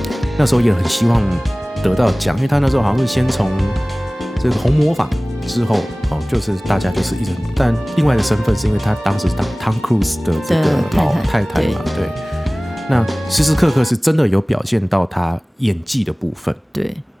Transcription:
Already playing: reed electric piano A3 C#4 D#4 F#4 B4, violin section B3 F#4 D#5, flugelhorn A#4
0.10 snare, shaker
0.22 fingered electric bass G#1, horn section C3 A#3 F4, reed electric piano G#3 C4 D#4 G#4 A#4, violin section G#4 G#5, kick, crash, muted conga, low conga, shaker
0.41 shaker
0.53 flugelhorn C5, closed hi-hat, muted conga, high conga, shaker
0.70 muted fingered electric bass stroke, shaker
0.84 snare, closed hi-hat, muted conga, shaker
1.00 snare, high conga, shaker
1.14 fingered electric bass C2, kick, closed hi-hat, low conga, shaker
1.31 closed hi-hat, shaker
1.45 flugelhorn D#5, kick, closed hi-hat, muted conga, shaker
1.62 muted fingered electric bass stroke, shaker
1.75 fingered electric bass G1, reed electric piano G#3 C4 D#4 G#4 A#4, closed hi-hat, shaker
1.83 reed electric piano C5
1.93 high conga, shaker
2.06 fingered electric bass G#1, snare, closed hi-hat, muted conga, shaker
2.23 shaker
2.36 closed hi-hat, low conga, shaker
2.53 fingered electric bass G1, shaker
2.67 fingered electric bass F1, horn section D#3 C4 F#4, reed electric piano F#3 C4 D#4 F4 A4, violin section A4 A5, flugelhorn C5, kick, closed hi-hat, muted conga, low conga, shaker
2.85 shaker
2.97 flugelhorn D5, closed hi-hat, muted conga, high conga, shaker
3.15 fingered electric bass F#1, shaker
3.28 snare, closed hi-hat, shaker
3.44 high conga, shaker
3.58 fingered electric bass F#1, flugelhorn C5, kick, closed hi-hat, low conga, shaker
3.76 kick, closed hi-hat, shaker
3.89 closed hi-hat, muted conga, shaker
4.07 shaker
4.19 reed electric piano F#3 C4 D#4 F4 A4, muted fingered electric bass stroke, closed hi-hat, muted conga, shaker
4.36 fingered electric bass F1, kick, high conga, shaker
4.51 violin section F4 F5, snare, closed hi-hat, muted conga, shaker
4.68 kick, shaker
4.81 closed hi-hat, low conga, shaker
4.99 shaker
5.11 fingered electric bass A#1, horn section D3 C4 G4, reed electric piano A#3 C4 D4 F4 A4, violin section G4 G5, kick, closed hi-hat, muted conga, low conga, shaker
5.29 shaker
5.42 closed hi-hat, muted conga, high conga, shaker
5.59 muted fingered electric bass stroke, shaker
5.72 snare, closed hi-hat, shaker
5.89 muted fingered electric bass stroke, high conga, shaker
6.03 fingered electric bass D2, kick, closed hi-hat, muted conga, low conga, shaker
6.20 closed hi-hat, shaker
6.34 violin section A4 A5, kick, closed hi-hat, muted conga, shaker
6.51 muted fingered electric bass stroke, shaker
6.64 fingered electric bass A1, reed electric piano A#3 C4 D4 F4 G#4, closed hi-hat, muted conga, shaker
6.72 reed electric piano A4
6.81 closed hi-hat, high conga, shaker
6.95 fingered electric bass A#1, snare, closed hi-hat, shaker
7.12 shaker
7.26 closed hi-hat, muted conga, low conga, shaker
7.42 fingered electric bass A1, shaker
7.56 fingered electric bass A#1, horn section D3 C4 F4, reed electric piano A#3 C4 D4 F4 G#4, violin section A#4 A#5, flugelhorn D5, kick, closed hi-hat, muted conga, low conga, shaker
7.75 shaker
7.87 closed hi-hat, high conga, shaker
8.03 fingered electric bass C2, shaker
8.18 flugelhorn C5, snare, closed hi-hat, shaker
8.35 high conga, shaker
8.48 fingered electric bass C2, kick, closed hi-hat, muted conga, low conga, shaker
8.65 flugelhorn D5, kick, closed hi-hat, shaker
8.79 closed hi-hat, muted conga, shaker
8.96 shaker
9.10 reed electric piano A#3 C4 D4 F4 G#4, muted fingered electric bass stroke, closed hi-hat, shaker
9.26 fingered electric bass A#1, kick, closed hi-hat, high conga, shaker
9.41 snare, closed hi-hat, shaker
9.58 shaker
9.71 closed hi-hat, low conga, shaker
9.89 shaker
10.01 fingered electric bass D#2, horn section D3 G3 A5, reed electric piano D#3 A#3 D4 F4 G4, violin section A#4 A5, kick, closed hi-hat, muted conga, low conga, shaker
10.19 shaker
10.32 flugelhorn C5, closed hi-hat, high conga, shaker
10.49 muted fingered electric bass stroke, shaker
10.63 snare, closed hi-hat, muted conga, shaker
10.79 high conga, shaker
10.93 fingered electric bass G2, flugelhorn D5, kick, open hi-hat, low conga, shaker
11.10 closed hi-hat, shaker
11.24 flugelhorn A#4, kick, closed hi-hat, shaker
11.40 muted fingered electric bass stroke, shaker
11.54 fingered electric bass D2, reed electric piano A#3 F4 G4 D#5, closed hi-hat, muted conga, shaker
11.62 reed electric piano A4
11.70 flugelhorn D5, closed hi-hat, high conga, shaker
11.85 fingered electric bass D#2, violin section G4 G5, flugelhorn D#5, snare, closed hi-hat, muted conga, shaker
12.02 shaker
12.15 closed hi-hat, muted conga, low conga, shaker
12.32 fingered electric bass D#2, shaker
12.45 fingered electric bass F2, horn section D#3 C#4 G#5, reed electric piano A3 C#4 D#4 F4 G#4, violin section A4 G#5, flugelhorn F5, kick, closed hi-hat, low conga, shaker
12.64 shaker
12.77 closed hi-hat, high conga, shaker
12.93 fingered electric bass F#2, flugelhorn C#5, shaker
13.07 snare, closed hi-hat, shaker
13.23 snare, high conga, shaker
13.37 fingered electric bass F2, flugelhorn C#5, kick, closed hi-hat, low conga, shaker
13.54 kick, closed hi-hat, shaker
13.63 flugelhorn A#4
13.68 flugelhorn B4, closed hi-hat, muted conga, shaker
13.86 shaker

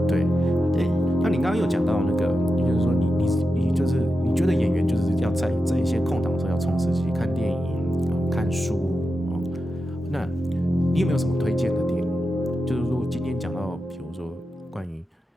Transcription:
Already playing: synth drone F2 C3, ambient pad F3 D#4 G#4 C5
9.13 synth drone F2 C3, ambient pad F3
9.31 ambient pad D#4
9.48 ambient pad G#4
9.66 ambient pad C5

